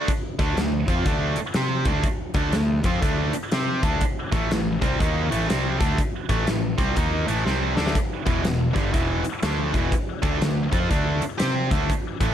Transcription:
0.08 kick, closed hi-hat
0.39 picked electric bass D2, distorted electric guitar D3 A3 D4, kick, closed hi-hat
0.57 picked electric bass D2, distorted electric guitar D3 A3, snare, closed hi-hat
0.88 picked electric bass F2, distorted electric guitar F3 C4 F4, kick, closed hi-hat
1.06 picked electric bass D2, distorted electric guitar D3 A3 D4, kick, closed hi-hat
1.36 muted distorted electric guitar stroke, muted picked electric bass stroke, closed hi-hat
1.54 picked electric bass C3, distorted electric guitar C4 G4 C5, snare, closed hi-hat
1.85 picked electric bass D2, distorted electric guitar D3 A3 D4, kick, closed hi-hat
2.03 kick, closed hi-hat
2.34 picked electric bass D2, distorted electric guitar D3 A3 D4, kick, closed hi-hat
2.52 picked electric bass D2, distorted electric guitar D3 A3, snare, closed hi-hat
2.84 picked electric bass F2, distorted electric guitar F3 C4 F4, kick, closed hi-hat
3.02 picked electric bass D2, distorted electric guitar D3 A3 D4, kick, closed hi-hat
3.33 muted distorted electric guitar stroke, muted picked electric bass stroke, closed hi-hat
3.52 picked electric bass C3, distorted electric guitar C4 G4 C5, snare, closed hi-hat
3.82 picked electric bass D2, distorted electric guitar D3 A3 D4, kick, closed hi-hat
4.01 kick, closed hi-hat
4.32 picked electric bass A1, distorted electric guitar A2 E3 A3, kick, closed hi-hat
4.51 picked electric bass A1, distorted electric guitar A2 E3, snare, closed hi-hat
4.82 picked electric bass C2, distorted electric guitar C3 G3 C4, kick, closed hi-hat
5.00 picked electric bass D#2, distorted electric guitar D#3 A#3 D#4, kick, closed hi-hat
5.30 picked electric bass A1, distorted electric guitar A2 E3 A3, closed hi-hat
5.48 picked electric bass C2, distorted electric guitar C3 G3 C4, snare, closed hi-hat
5.79 picked electric bass D2, distorted electric guitar D3 A3 D4, kick, closed hi-hat
5.98 kick, closed hi-hat
6.29 picked electric bass A1, distorted electric guitar A2 E3 A3, kick, closed hi-hat
6.47 picked electric bass A1, distorted electric guitar A2 E3, snare, closed hi-hat
6.78 picked electric bass C2, distorted electric guitar C3 G3 C4, kick, closed hi-hat
6.96 picked electric bass D#2, distorted electric guitar D#3 A#3 D#4, kick, closed hi-hat
7.27 picked electric bass A1, distorted electric guitar A2 E3 A3, closed hi-hat
7.45 picked electric bass C2, distorted electric guitar C3 G3 C4, snare
7.76 picked electric bass D2, distorted electric guitar D3 A3 D4, snare
7.87 snare
7.95 kick, closed hi-hat
8.26 picked electric bass E1, distorted electric guitar E2 B2 E3, kick, closed hi-hat
8.44 picked electric bass E1, distorted electric guitar E2 B2, snare, closed hi-hat
8.73 picked electric bass G1, distorted electric guitar G2 D3 G3, kick, closed hi-hat
8.92 picked electric bass E1, distorted electric guitar E2 B2 E3, kick, closed hi-hat
9.24 muted distorted electric guitar stroke, muted picked electric bass stroke, closed hi-hat
9.43 picked electric bass D2, distorted electric guitar D3 A3 D4, snare, closed hi-hat
9.73 picked electric bass E1, distorted electric guitar E2 B2 E3, kick, closed hi-hat
9.92 kick, closed hi-hat
10.22 picked electric bass D2, distorted electric guitar D3 A3 D4, kick, closed hi-hat
10.41 picked electric bass D2, distorted electric guitar D3 A3, snare, closed hi-hat
10.71 picked electric bass F2, distorted electric guitar F3 C4 F4, kick, closed hi-hat
10.90 picked electric bass D2, distorted electric guitar D3 A3 D4, kick, closed hi-hat
11.22 muted distorted electric guitar stroke, muted picked electric bass stroke, closed hi-hat
11.38 distorted electric guitar C4 G4 C5, snare, closed hi-hat
11.42 picked electric bass C3
11.71 picked electric bass D2, distorted electric guitar D3 A3 D4, kick, closed hi-hat
11.90 kick, closed hi-hat
12.21 picked electric bass A1, distorted electric guitar A2 E3 A3, kick, closed hi-hat

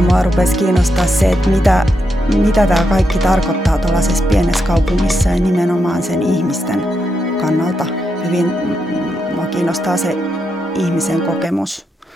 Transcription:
Already playing: analog synth pad F#3 B3 D#4 G#4, synth texture F#4 B4
0.10 808-style bass G#1, analog synth pad C#5, synth texture F#5, kick, closed hi-hat
0.32 closed hi-hat
0.54 closed hi-hat
0.76 808-style bass G#1, kick, open hi-hat
0.99 clap, closed hi-hat
1.21 808-style bass G#1, kick, closed hi-hat
1.33 cross-stick
1.43 closed hi-hat
1.65 808-style bass G#1, kick, closed hi-hat
1.87 808-style bass D#1, analog synth pad G3 C#4 A#4 D#5, synth texture D#4 C#5 G5, kick, closed hi-hat
2.10 closed hi-hat
2.32 closed hi-hat
2.54 closed hi-hat
2.76 clap, closed hi-hat
2.99 808-style bass D#1, kick, closed hi-hat
3.10 cross-stick
3.21 closed hi-hat
3.43 closed hi-hat
3.65 808-style bass D#1, kick, closed hi-hat
3.88 closed hi-hat
4.10 closed hi-hat
4.32 808-style bass D#1, kick, closed hi-hat
4.43 closed hi-hat
4.54 clap, closed hi-hat
4.76 808-style bass D#1, kick, closed hi-hat
4.88 cross-stick
4.98 closed hi-hat
5.10 808-style bass C#1, cross-stick
5.21 808-style bass D#1, kick, closed hi-hat
5.43 analog synth pad F#3 B3 D#4 G#4 D#5, synth texture F#4 B4 G#5
7.21 synth texture F#5
8.99 analog synth pad G3 C#4 A#4, synth texture D#4 C#5 G5
10.76 analog synth pad C#5, synth texture D#5

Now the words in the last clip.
mua rupesi kiinnostaa se, että mitä, mitä tämä kaikki tarkoittaa tuollaisessa pienessä kaupungissa ja nimenomaan sen ihmisten kannalta. Hyvin mua kiinnostaa se ihmisen kokemus,